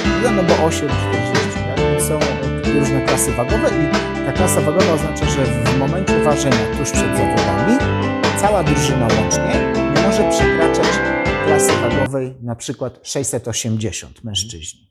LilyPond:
<<
  \new Staff \with { instrumentName = "Electric slide guitar" } { \time 4/4 \key c \mixolydian \tempo 4 = 139 r1 | r1 | r1 | r1 |
r1 | r1 | g'8 a'8 c''4. g'8 f'8 d'8 | }
  \new Staff \with { instrumentName = "Steel-string acoustic guitar" } { \time 4/4 \key c \mixolydian <c g d' e' g'>8 <d' e' g'>8 <g d' e' g'>8 <d' e' g'>8 <g, d g c' d' g'>8 <g c' d' g'>8 <g c' d' g'>8 <g c' d' g'>8 | <d f c' d' a'>8 <c' d' a'>8 <f c' d' a'>8 <c' d' a'>8 <c a c' e' a'>8 <c' e' a'>8 <a c' e' a'>8 <c' e' a'>8 | <c g d' e' g'>8 <d' e' g'>8 <g d' e' g'>8 <d' e' g'>8 <g, d g c' d' g'>8 <g c' d' g'>8 <g c' d' g'>8 <g c' d' g'>8 | <d f c' d' a'>8 <c' d' a'>8 <f c' d' a'>8 <c' d' a'>8 <c a c' e' a'>8 <c' e' a'>8 <a c' e' a'>8 <c' e' a'>8 |
<c g d' e' g'>8 <d' e' g'>8 <g d' e' g'>8 <d' e' g'>8 <g, d g c' d' g'>8 <g c' d' g'>8 <g c' d' g'>8 <g c' d' g'>8 | <d f c' d' a'>8 <c' d' a'>8 <f c' d' a'>8 <c' d' a'>8 <c a c' e' a'>8 <c' e' a'>8 <a c' e' a'>8 <c' e' a'>8 | <c g d' e' g'>8 <d' e' g'>8 <g d' e' g'>8 <d' e' g'>8 <g, d g c' d' g'>8 <g c' d' g'>8 <g c' d' g'>8 <g c' d' g'>8 | }
  \new Staff \with { instrumentName = "Clean electric guitar" } { \clef bass \time 4/4 \key c \mixolydian r1 | r1 | r1 | r1 |
c8 e8 g8 d'8 g,8 c'8 d'8 g8 | d8 f8 c'8 d'8 c8 a8 e'8 e8 | c8 e8 g8 d'8 g,8 c'8 d'8 g8 | }
  \new Staff \with { instrumentName = "Fingered electric bass" } { \clef bass \time 4/4 \key c \mixolydian c,8 c,8 f,,4 g,,4 g,,8 g,,8 | d,8 d,8 d,8 d,8 c,8 c,8 c,4 | c,8 c,8 c,4 g,,4 g,,8 cis,8 | d,8 d,8 d,8 d,8 c,8 c,8 c,4 |
c,8 c,8 c,4 g,,4 g,,8 cis,8 | d,8 d,8 d,8 d,8 c,8 c,8 c,4 | c,8 c,8 c,4 g,,4 g,,8 g,,8 | }
  \new DrumStaff \with { instrumentName = "Drums" } \drummode { \time 4/4 <cymc bd>8 hh8 <hh sn>8 hh8 <hh bd>8 hh8 <hh sn>8 <hh bd>8 | <hh bd>8 hh8 <hh sn>8 hh8 <hh bd>8 hh8 <hh sn>8 <hh bd>8 | <hh bd>8 hh8 <hh sn>8 hh8 <hh bd>8 hh8 <hh sn>8 <hh bd>8 | <hh bd>8 hh8 <hh sn>8 hh8 <hh bd>8 hh8 <hh sn>8 <hh bd>8 |
<hh bd>8 hh8 <hh sn>8 hh8 <hh bd>8 hh8 <hh sn>8 <hh bd>8 | <hh bd>8 hh8 <hh sn>8 hh8 <hh bd>8 hh8 <hh sn>8 <hh bd>8 | <hh bd>8 hh8 <hh sn>8 hh8 <hh bd>8 hh8 <hh sn>8 <hh bd>8 | }
>>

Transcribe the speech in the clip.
Prawda? No bo 8, 40, tak? Więc są e, różne klasy wagowe i ta klasa wagowa oznacza, że w momencie ważenia tuż przed zawodami cała drużyna łącznie nie może przekraczać klasy wagowej na przykład 680 mężczyźni.